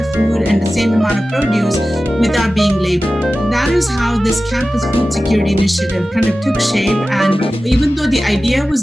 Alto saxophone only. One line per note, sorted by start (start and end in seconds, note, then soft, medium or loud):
0.00 0.35 C#5 loud
0.80 0.98 A#4 medium
1.00 1.14 D#5 loud
1.13 1.31 G5 medium
1.32 1.47 E5 medium
1.45 1.65 F5 medium
1.63 1.77 D#5 medium
1.76 1.95 C5 loud
1.96 2.10 B4 medium
2.08 2.27 A#4 loud
2.28 2.35 D#4 medium
2.59 2.73 D#5 loud
2.71 2.89 D5 medium
2.90 3.04 F4 medium
3.03 3.22 G#4 medium
3.23 3.36 C5 loud
3.35 3.69 D5 loud
3.68 3.89 A#4 medium
3.87 4.01 G4 medium
4.00 4.21 G#4 medium
4.20 4.33 A4 medium
4.31 4.50 A#4 medium
4.51 4.65 C5 medium
4.63 5.15 D5 loud
5.78 5.93 C5 loud
5.92 6.13 A#4 medium
6.12 6.26 C5 medium
6.25 6.44 C#5 medium
6.43 6.57 D#5 loud
6.56 6.74 D5 loud
6.75 6.89 F4 medium
6.87 7.08 G#4 loud
7.07 7.19 C5 loud
7.19 7.31 D5 loud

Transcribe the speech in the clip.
of food and the same amount of produce without being labeled. That is how this campus food security initiative kind of took shape. And even though the idea was